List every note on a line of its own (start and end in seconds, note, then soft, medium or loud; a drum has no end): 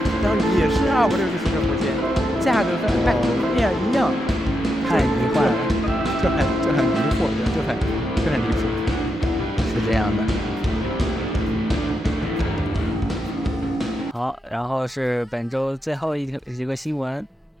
0.00 0.21 C5 medium
0.04 1.27 A2 medium
0.04 1.30 E3 loud
0.04 1.28 A3 loud
0.04 1.27 C#4 loud
0.04 kick loud
0.04 snare loud
0.04 crash medium
0.09 1.27 E4 loud
0.23 0.40 C5 loud
0.23 kick medium
0.39 1.10 A4 loud
0.39 snare loud
0.39 crash medium
0.58 kick medium
0.75 kick loud
0.75 snare loud
0.75 crash medium
1.10 snare loud
1.10 crash medium
1.27 1.45 E3 medium
1.27 1.46 A3 medium
1.27 1.45 C#4 medium
1.27 1.48 E4 medium
1.32 1.43 A2 medium
1.43 2.68 C3 medium
1.43 2.71 E3 loud
1.43 2.69 G3 loud
1.43 kick loud
1.43 snare loud
1.43 crash medium
1.48 2.68 C4 loud
1.48 2.67 E4 loud
1.64 kick medium
1.81 snare loud
1.81 crash medium
1.98 2.17 E4 medium
1.98 2.00 B4 medium
2.03 2.18 C5 loud
2.16 2.34 C4 medium
2.16 2.35 A4 medium
2.16 kick loud
2.16 snare loud
2.16 crash medium
2.35 2.69 E4 loud
2.53 snare loud
2.53 crash medium
2.68 2.89 E3 medium
2.68 2.87 G3 medium
2.68 2.86 C4 medium
2.68 2.92 E4 medium
2.72 2.86 C3 medium
2.88 4.10 C3 loud
2.88 4.13 E3 medium
2.88 4.11 G3 loud
2.88 4.10 C4 loud
2.88 kick loud
2.88 snare loud
2.88 crash medium
2.92 4.09 E4 loud
3.06 kick medium
3.23 snare loud
3.23 crash medium
3.40 3.58 E4 medium
3.40 3.42 B4 medium
3.40 3.59 C5 medium
3.58 3.77 C4 medium
3.58 kick loud
3.58 snare loud
3.58 crash medium
3.63 3.78 A4 medium
3.78 4.11 C4 loud
3.93 snare loud
3.93 crash medium
4.10 4.28 E3 medium
4.10 4.28 G3 medium
4.10 4.28 C4 medium
4.10 4.31 E4 medium
4.14 4.27 C3 medium
4.27 5.51 A2 medium
4.27 5.51 E3 medium
4.27 5.52 A3 loud
4.27 5.51 C#4 loud
4.27 kick loud
4.27 snare loud
4.27 crash medium
4.31 5.50 E4 loud
4.47 kick medium
4.64 snare loud
4.64 crash medium
4.85 5.01 C5 loud
4.99 5.18 A4 medium
4.99 kick loud
4.99 snare loud
4.99 crash medium
5.20 5.53 A4 medium
5.34 snare loud
5.34 crash medium
5.51 5.69 E3 medium
5.51 5.70 A3 medium
5.51 5.69 C#4 medium
5.51 5.68 E4 medium
5.51 5.71 C5 medium
5.55 5.67 A2 medium
5.68 6.92 A2 medium
5.68 6.93 E3 loud
5.68 6.93 A3 medium
5.68 6.92 C#4 medium
5.68 kick loud
5.68 snare loud
5.68 crash medium
5.72 6.91 E4 loud
5.83 5.86 D#5 medium
5.88 6.04 G4 medium
5.88 6.06 E5 loud
5.88 kick medium
6.05 6.23 G4 medium
6.05 6.23 E5 loud
6.05 snare loud
6.05 crash medium
6.23 6.40 G4 medium
6.23 6.41 E5 loud
6.23 kick medium
6.41 6.58 E4 medium
6.41 6.59 C5 loud
6.41 kick loud
6.41 snare loud
6.41 crash medium
6.59 6.75 E4 medium
6.59 6.77 C5 medium
6.77 6.94 E4 medium
6.77 6.95 C5 medium
6.77 snare medium
6.92 7.09 E3 medium
6.92 7.10 A3 medium
6.92 7.10 C#4 medium
6.92 7.10 E4 medium
6.92 snare medium
6.96 7.08 A2 medium
6.96 7.12 G4 medium
6.96 7.12 E5 loud
7.10 7.45 A2 medium
7.10 7.46 E3 loud
7.10 7.46 A3 loud
7.10 kick loud
7.10 crash loud
7.10 crash medium
7.45 7.81 G2 loud
7.45 7.79 D3 loud
7.45 7.80 G3 loud
7.45 kick loud
7.45 snare loud
7.45 crash medium
7.80 7.98 A2 medium
7.80 7.99 E3 loud
7.80 7.99 A3 loud
7.80 kick loud
7.80 crash medium
7.99 8.32 C3 loud
7.99 8.32 G3 loud
7.99 8.34 C4 loud
8.17 kick loud
8.17 snare loud
8.17 crash medium
8.32 8.51 D3 medium
8.32 8.51 A3 medium
8.32 8.52 D4 medium
8.51 8.86 A2 loud
8.51 8.87 E3 loud
8.51 8.86 A3 loud
8.51 kick loud
8.51 crash medium
8.86 9.04 D3 loud
8.86 9.05 A3 loud
8.86 9.05 D4 loud
8.86 kick loud
8.86 snare loud
8.86 crash medium
9.21 9.39 E3 loud
9.21 9.39 B3 loud
9.21 9.40 E4 loud
9.21 kick loud
9.21 crash medium
9.39 9.57 G3 medium
9.39 9.58 D4 loud
9.39 9.58 G4 loud
9.57 9.72 A2 medium
9.57 9.72 E3 medium
9.57 kick loud
9.57 snare loud
9.57 crash medium
9.74 9.91 A2 medium
9.74 9.91 E3 loud
9.74 9.92 A3 medium
9.92 10.27 A2 loud
9.92 10.28 E3 medium
9.92 10.28 A3 loud
9.92 kick loud
9.92 crash medium
10.28 10.63 G2 loud
10.28 10.64 D3 loud
10.28 10.64 G3 loud
10.28 kick loud
10.28 snare loud
10.28 crash medium
10.64 10.81 A2 loud
10.64 10.82 E3 loud
10.64 10.82 A3 loud
10.64 kick loud
10.64 crash medium
10.82 11.16 C3 medium
10.82 11.17 G3 loud
10.82 11.18 C4 loud
11.00 kick loud
11.00 snare loud
11.00 crash medium
11.17 11.34 D3 medium
11.17 11.34 A3 medium
11.17 11.35 D4 medium
11.34 11.70 A2 medium
11.34 11.70 E3 loud
11.34 11.70 A3 loud
11.34 kick loud
11.34 crash medium
11.70 11.87 D3 loud
11.70 11.88 A3 loud
11.70 11.88 D4 loud
11.70 kick loud
11.70 snare loud
11.70 crash medium
12.05 12.22 D3 loud
12.05 12.22 A3 loud
12.05 12.23 D4 loud
12.05 kick loud
12.05 snare medium
12.22 12.40 A2 loud
12.22 12.40 E3 loud
12.22 12.40 A3 loud
12.22 high tom medium
12.39 12.75 G2 loud
12.39 12.75 D3 loud
12.39 12.76 G3 loud
12.39 kick loud
12.39 mid tom loud
12.58 floor tom medium
12.74 12.92 A3 medium
12.74 12.92 C#4 loud
12.74 12.93 E4 medium
12.74 kick loud
12.74 open hi-hat soft
12.93 13.09 A3 medium
12.93 13.09 C#4 medium
13.02 kick medium
13.10 13.27 A3 medium
13.10 13.27 C#4 medium
13.10 snare loud
13.10 open hi-hat medium
13.28 13.44 A3 medium
13.28 13.44 C#4 medium
13.45 13.61 A3 medium
13.45 13.62 C#4 medium
13.45 kick loud
13.45 open hi-hat medium
13.63 13.79 A3 medium
13.63 13.79 C#4 medium
13.80 13.97 A3 medium
13.80 13.97 C#4 medium
13.80 snare loud
13.80 open hi-hat medium
13.99 14.11 A3 medium
13.99 14.11 C#4 medium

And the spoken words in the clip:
然后也是二五六 G 存储空间，价格和 MacBook Air 一样，太迷幻了，就很就很迷惑，对吧？就很。就很离谱，是这样的。好，然后是本周最后一个一个新闻：